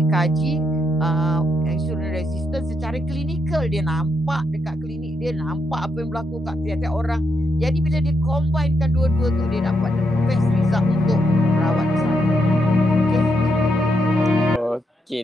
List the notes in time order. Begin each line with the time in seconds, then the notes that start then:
Already playing: D#2 D#3
8.97 D#2 A#2 D#3 F#3
9.24 F#3
11.01 D#4
14.11 F4